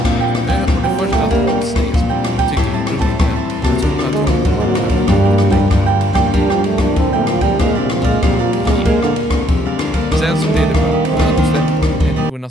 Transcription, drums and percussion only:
0.05 kick, cross-stick, crash
0.35 cross-stick, ride
0.49 kick, ride
0.68 kick, cross-stick, ride
0.98 ride
1.12 kick, cross-stick, ride
1.31 kick, ride
1.47 cross-stick
1.61 ride
1.76 kick, cross-stick, ride
1.94 kick, ride
2.24 cross-stick, ride
2.39 kick, ride
2.57 kick, cross-stick, ride
2.87 cross-stick, ride
3.01 kick, ride
3.19 kick, cross-stick, ride
3.50 ride
3.64 kick, cross-stick, ride
3.82 kick, ride
3.99 cross-stick
4.13 ride
4.27 kick, cross-stick, ride
4.45 kick, ride
4.75 cross-stick, ride
4.89 kick, ride
5.08 kick, cross-stick, ride
5.38 cross-stick, ride
5.52 kick, ride
5.71 kick, cross-stick, ride
6.01 ride
6.15 kick, cross-stick, ride
6.34 kick, ride
6.50 cross-stick
6.64 ride
6.78 kick, cross-stick, ride
6.96 kick, ride
7.27 cross-stick, ride
7.41 kick, ride
7.59 kick, cross-stick, ride
7.89 cross-stick, ride
8.04 kick, ride
8.22 kick, cross-stick, ride
8.53 ride
8.67 kick, cross-stick, ride
8.85 kick, ride
9.02 cross-stick
9.16 ride
9.30 kick, cross-stick, ride
9.48 kick, ride
9.79 cross-stick, ride
9.93 kick, ride
10.12 kick, cross-stick, ride
10.42 cross-stick, ride
10.56 kick, ride
10.74 kick, cross-stick, ride
11.05 ride
11.19 kick, cross-stick, ride
11.37 kick, ride
11.54 cross-stick
11.68 ride
11.82 kick, cross-stick, ride
12.00 kick, ride

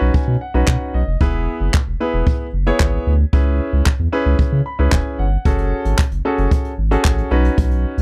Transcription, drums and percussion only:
0.14 kick
0.68 kick, clap
1.21 kick
1.74 kick, clap
2.27 kick
2.80 kick, clap
3.33 kick
3.86 kick, clap
4.39 kick
4.92 kick, clap
5.45 kick, closed hi-hat
5.58 closed hi-hat
5.85 closed hi-hat
5.98 kick, clap, closed hi-hat
6.12 closed hi-hat
6.38 closed hi-hat
6.51 kick, closed hi-hat
6.65 closed hi-hat
6.91 closed hi-hat
7.05 kick, clap, closed hi-hat
7.18 closed hi-hat
7.45 closed hi-hat
7.58 kick, closed hi-hat
7.71 closed hi-hat
7.98 closed hi-hat

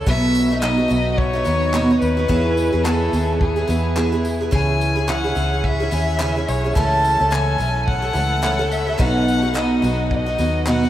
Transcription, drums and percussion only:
0.07 kick
0.35 tambourine
0.63 clap
0.91 tambourine
1.18 kick
1.45 tambourine
1.74 clap
2.02 tambourine
2.29 kick
2.57 tambourine
2.86 clap
3.13 tambourine
3.41 kick
3.69 tambourine
3.97 clap
4.25 tambourine
4.53 kick
4.81 tambourine
5.09 clap
5.36 tambourine
5.64 kick
5.92 tambourine
6.20 clap
6.48 tambourine
6.76 kick
7.04 tambourine
7.33 clap
7.60 tambourine
7.88 kick
8.16 tambourine
8.44 clap
8.71 tambourine
9.00 kick
9.28 tambourine
9.56 clap
9.84 tambourine
10.11 kick
10.39 tambourine
10.66 clap

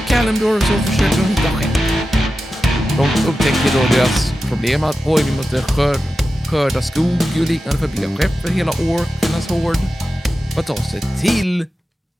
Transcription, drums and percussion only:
0.10 kick, ride
0.36 ride
0.61 kick, ride
0.87 ride
0.99 kick
1.12 snare, ride
1.37 kick, ride
1.62 ride
1.75 kick
1.88 ride
2.13 kick, ride
2.39 ride
2.51 snare
2.64 kick, ride
2.89 ride
3.15 snare
3.40 snare
3.53 snare
3.66 snare
3.91 snare
4.04 snare
4.16 kick, ride
4.42 ride
4.67 ride
4.92 ride
5.17 snare, ride
5.42 ride
5.55 snare
5.68 kick, ride
5.94 ride
6.19 kick, ride
6.45 ride
6.70 ride
6.95 ride
7.20 snare, ride
7.46 ride
7.71 kick, ride
7.96 ride
8.21 kick, ride
8.47 ride
8.72 ride
8.98 ride
9.23 snare, ride
9.49 ride
9.74 kick, ride
10.00 ride
10.25 kick, ride
10.51 ride
10.77 ride
11.02 ride
11.28 snare, ride

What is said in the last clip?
Kalimdor så försöker de hitta skepp. De upptäcker då deras problem att oj, vi måste skörda skörda skog och liknande för att bygga skepp för hela orkernas hord. För att ta sig till